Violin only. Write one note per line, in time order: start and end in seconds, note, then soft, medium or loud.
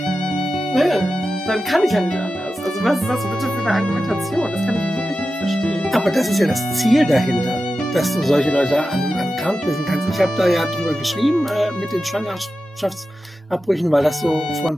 0.00 1.25 F#5 medium
1.23 1.68 G5 medium
1.66 2.12 F#5 medium
2.11 2.57 E5 medium
2.58 3.02 D5 medium
3.04 4.30 C#5 medium
4.33 6.45 E5 medium
6.47 7.81 F#5 medium
7.79 8.24 D5 medium
8.22 8.89 E5 medium
8.89 9.13 G5 medium
9.11 9.40 F#5 medium
9.38 9.64 E5 medium
9.62 10.12 D5 medium
10.12 11.14 D5 medium
11.12 13.03 C#5 medium
13.99 14.69 F#5 medium